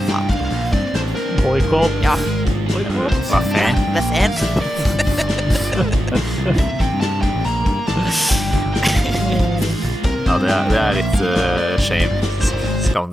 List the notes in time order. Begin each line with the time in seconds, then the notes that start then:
Already playing: G2 C3 G3
0.07 E4 G5, snare, closed hi-hat
0.29 D4 F5, kick, closed hi-hat
0.40 C2, snare
0.50 A#1 A#2, closed hi-hat
0.72 G2 C4 D5, kick, closed hi-hat
0.94 A1 D4 C5, snare, closed hi-hat
1.14 C4 A#4, closed hi-hat
1.36 G1 G2, kick, closed hi-hat
1.58 G1 F3, kick, closed hi-hat
1.70 G1
1.80 D4, snare, closed hi-hat
2.02 A#3, kick, closed hi-hat
2.14 F1
2.24 G#1 G#3, closed hi-hat
2.45 F4, kick, closed hi-hat
2.66 G#4, snare, closed hi-hat
2.90 G2 F4, closed hi-hat
3.09 C2 C3 C5, kick, closed hi-hat
3.29 C4 D5
3.33 A1, kick, closed hi-hat
3.45 G2
3.51 G4 A5
3.55 snare, closed hi-hat
3.74 D4 G5, kick, closed hi-hat
3.87 G2
3.95 A#1 A#3, closed hi-hat
4.16 G2 A#4 F5
4.20 kick, closed hi-hat
4.37 A#1 D5 E5
4.41 snare, closed hi-hat
4.61 A#4 D5, closed hi-hat
4.83 G1 G3, kick, closed hi-hat
5.06 G1 D4, kick, closed hi-hat
5.17 G1
5.28 A#4, snare, closed hi-hat
5.49 F4, kick, closed hi-hat
5.60 G1
5.72 G#1 G#3, closed hi-hat
5.94 F4, kick, closed hi-hat
6.15 A#1 G#4, snare, closed hi-hat
6.36 C2 F4, closed hi-hat
6.58 C2 C3 E5, kick, closed hi-hat
6.79 A1 C4 G5, kick, snare, closed hi-hat
6.93 G2
7.01 G4 A5, snare, closed hi-hat
7.22 D4 G5, kick, closed hi-hat
7.34 A1
7.44 A#1 A#3 A#5, closed hi-hat
7.64 G2 A#4, kick, closed hi-hat
7.86 A1 D5 A5, snare, closed hi-hat
8.08 A#4, closed hi-hat
8.29 G1 G3 G5, kick, closed hi-hat
8.51 G1 D4, kick, closed hi-hat
8.65 G1
8.72 A#4 G5, snare, closed hi-hat
8.95 F4 F5, kick, closed hi-hat
9.07 G1
9.17 G#1 G#3, closed hi-hat
9.39 F4, kick, closed hi-hat
9.61 G#4, snare, closed hi-hat
9.82 A#1 F4, closed hi-hat
10.03 C2 C3 A#4, kick, closed hi-hat
10.23 A1 C4, kick, closed hi-hat
10.27 C5, snare
10.37 G2
10.47 G4 G5, snare, closed hi-hat
10.69 D4 D5, kick, closed hi-hat
10.80 C2
10.91 A#1 A#3 E5, closed hi-hat
11.13 G2 A#4 F5, kick, closed hi-hat
11.34 A#1 D5, snare, closed hi-hat
11.56 A#4 D5, closed hi-hat
11.78 G1 G3, kick, closed hi-hat
12.00 G1 F4, kick, closed hi-hat
12.10 G1
12.22 D5, snare, closed hi-hat
12.41 A#4 C5, kick, closed hi-hat
12.53 G1, snare
12.63 G#1 G#3, closed hi-hat
12.84 F4, kick, closed hi-hat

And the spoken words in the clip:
faen? Boikott. Ja, Boikott. Hva faen? hva faen? Ja, det er, det er litt uh, shame, faktisk. Skam